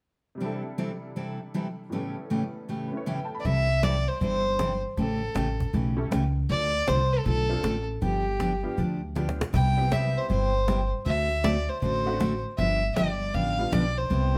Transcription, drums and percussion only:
3.45 cajon bass soft
3.83 cajon slap medium
4.21 cajon bass soft
4.59 cajon slap medium
4.97 cajon bass soft
5.36 cajon slap medium
5.60 cajon bass soft
5.74 cajon bass soft
6.12 cajon slap medium
6.50 cajon bass soft
6.88 cajon slap medium
7.26 cajon bass soft
7.64 cajon slap medium
8.02 cajon bass soft
8.40 cajon slap medium
8.78 cajon bass soft
9.16 cajon slap soft
9.29 cajon slap medium
9.41 cajon slap medium
9.54 cajon bass medium
9.92 cajon slap medium
10.30 cajon bass soft
10.68 cajon slap medium
11.06 cajon bass soft
11.44 cajon slap medium
11.82 cajon bass soft
12.21 cajon slap medium
12.58 cajon bass soft
12.96 cajon slap medium
13.35 cajon bass soft
13.73 cajon slap medium
14.11 cajon bass soft

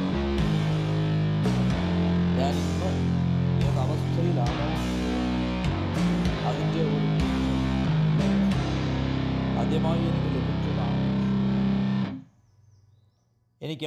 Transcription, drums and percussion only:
0.38 kick loud
0.38 open hi-hat medium
1.44 snare loud
1.44 open hi-hat medium
1.70 kick loud
2.51 open hi-hat medium
3.61 kick loud
3.61 open hi-hat medium
4.46 kick loud
4.75 open hi-hat medium
5.64 kick loud
5.94 snare loud
5.94 open hi-hat medium
6.25 kick loud
7.20 kick loud
7.20 open hi-hat medium
7.85 high tom medium
8.19 snare loud
8.51 kick loud
8.51 floor tom loud
8.51 crash medium

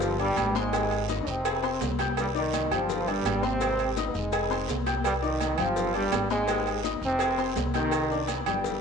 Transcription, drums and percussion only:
0.00 cowbell loud
0.00 high conga soft
0.00 low conga medium
0.00 long guiro medium
0.00 maracas medium
0.19 high conga soft
0.19 low agogo medium
0.19 maracas soft
0.36 cowbell medium
0.36 high conga medium
0.36 low agogo loud
0.36 short guiro medium
0.36 maracas medium
0.55 high conga medium
0.55 short guiro medium
0.55 maracas soft
0.73 cowbell loud
0.73 low agogo loud
0.73 long guiro medium
0.73 maracas medium
0.91 high conga soft
0.91 low agogo medium
0.91 maracas soft
1.09 cowbell medium
1.09 high conga loud
1.09 short guiro medium
1.09 maracas medium
1.27 high conga soft
1.27 short guiro medium
1.27 maracas soft
1.45 cowbell loud
1.45 high conga soft
1.45 low agogo loud
1.45 long guiro medium
1.45 maracas medium
1.63 high conga soft
1.63 low agogo medium
1.63 maracas soft
1.81 cowbell medium
1.81 high conga medium
1.81 low timbale medium
1.81 short guiro medium
1.81 maracas medium
1.99 cowbell medium
1.99 high conga loud
1.99 low agogo loud
1.99 short guiro medium
1.99 maracas soft
2.17 cowbell loud
2.17 high conga soft
2.17 low agogo loud
2.17 long guiro medium
2.17 maracas medium
2.36 maracas soft
2.53 cowbell medium
2.53 high conga loud
2.53 low agogo medium
2.53 short guiro medium
2.53 maracas medium
2.72 high conga soft
2.72 low conga medium
2.72 low agogo loud
2.72 short guiro medium
2.72 maracas soft
2.89 cowbell loud
2.89 high conga soft
2.89 low conga medium
2.89 long guiro medium
2.89 maracas medium
3.07 high conga soft
3.07 low agogo medium
3.07 maracas soft
3.25 cowbell medium
3.25 high conga medium
3.25 low timbale medium
3.25 low agogo loud
3.25 short guiro medium
3.25 maracas medium
3.43 high conga medium
3.43 short guiro medium
3.43 maracas soft
3.61 cowbell loud
3.61 low agogo loud
3.61 long guiro medium
3.61 maracas medium
3.79 low agogo medium
3.79 maracas soft
3.97 cowbell medium
3.97 high conga loud
3.97 short guiro medium
3.97 maracas medium
4.14 high conga soft
4.14 short guiro medium
4.14 maracas soft
4.32 cowbell loud
4.32 low agogo loud
4.32 long guiro medium
4.32 maracas medium
4.51 high conga soft
4.51 low agogo medium
4.51 maracas soft
4.68 cowbell medium
4.68 high conga medium
4.68 low timbale medium
4.68 short guiro medium
4.68 maracas medium
4.86 cowbell medium
4.86 high conga medium
4.86 low agogo medium
4.86 short guiro medium
4.86 maracas soft
5.04 cowbell loud
5.04 low agogo loud
5.04 long guiro medium
5.04 maracas medium
5.23 high conga soft
5.23 maracas soft
5.40 cowbell medium
5.40 high conga medium
5.40 low agogo medium
5.40 short guiro medium
5.40 maracas medium
5.58 high conga soft
5.58 low conga medium
5.58 low agogo loud
5.58 short guiro medium
5.58 maracas soft
5.76 cowbell loud
5.76 high conga soft
5.76 low conga medium
5.76 long guiro medium
5.76 maracas medium
5.94 high conga soft
5.94 low agogo medium
5.94 maracas soft
6.12 cowbell medium
6.12 high conga medium
6.12 low timbale medium
6.12 low agogo loud
6.12 short guiro medium
6.12 maracas medium
6.30 high conga medium
6.30 short guiro medium
6.30 maracas soft
6.48 cowbell loud
6.48 high conga soft
6.48 low agogo loud
6.48 long guiro medium
6.48 maracas medium
6.67 high conga soft
6.67 low agogo medium
6.67 maracas soft
6.83 cowbell medium
6.83 high conga loud
6.83 short guiro medium
6.83 maracas medium
7.03 high conga soft
7.03 short guiro medium
7.03 maracas soft
7.19 cowbell loud
7.19 high conga soft
7.19 low agogo loud
7.19 long guiro medium
7.19 maracas medium
7.38 high conga soft
7.38 low agogo medium
7.38 maracas soft
7.56 cowbell medium
7.56 high conga loud
7.56 low timbale medium
7.56 short guiro medium
7.56 maracas medium
7.74 cowbell medium
7.74 high conga medium
7.74 low agogo medium
7.74 short guiro medium
7.74 maracas soft
7.91 cowbell loud
7.91 low agogo loud
7.91 long guiro medium
7.91 maracas medium
8.11 high conga soft
8.11 maracas soft
8.27 cowbell medium
8.27 high conga medium
8.27 low agogo medium
8.27 short guiro medium
8.27 maracas medium
8.46 high conga soft
8.46 low conga medium
8.46 low agogo loud
8.46 short guiro medium
8.46 maracas soft
8.64 cowbell loud
8.64 high conga soft
8.64 low conga medium
8.64 long guiro medium
8.64 maracas medium

